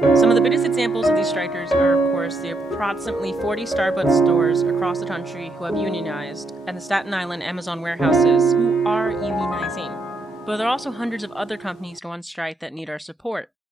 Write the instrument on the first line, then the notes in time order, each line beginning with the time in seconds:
upright piano
0.02 C#3 C#4 D#4 C#5
0.06 F4
1.03 D#4 D#5
1.71 C#4 C#5
2.71 G#4
3.05 A#4
3.39 C5
3.71 C#5
4.02 C#3 C#4 D#4
4.07 F4
5.69 G#3 D#4
7.99 C#3 C4
8.07 D#4
8.11 F4
9.05 G#4
9.13 C5
9.21 D#5
9.30 G#5
9.41 C6
9.51 D#6
9.62 G#6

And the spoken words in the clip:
Some of the biggest examples of these strikers are, of course, the approximately 40 Starbucks stores across the country who have unionized, and the Staten Island Amazon warehouses who are unionizing. But there are also hundreds of other companies going on strike that need our support.